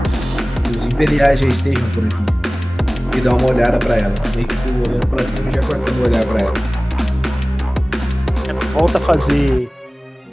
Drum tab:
CC |x---------------|----------------|----------------|----------------|
HH |x-x-x-x-x-x-x-x-|x-x-x-x-x-x-x-x-|x-x-x-x-x-x-x-x-|x-x-x-x-x-x-x-x-|
SD |-o--o--o----oo--|-o--o-------oo--|-o--o--o----oo--|-o--o-------oo--|
BD |o-----o---------|----------o-----|o-----o---------|----------o-----|

CC |----------------|----------------|----------------|
HH |x-x-x-x-x-x-x-x-|x-x-x-x-x-x-x-x-|x-x-x-x-x-x-x-x-|
SD |-o--o--o----oo--|-o--o-------oo--|-o--o--o----oo--|
BD |o-----o---------|----------o-----|o-----o---------|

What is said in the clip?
os imperiais já estejam por aqui e dá uma olhada para ela, meio que tipo olhando para cima e já cortando o olhar para ela. ela volta a fazer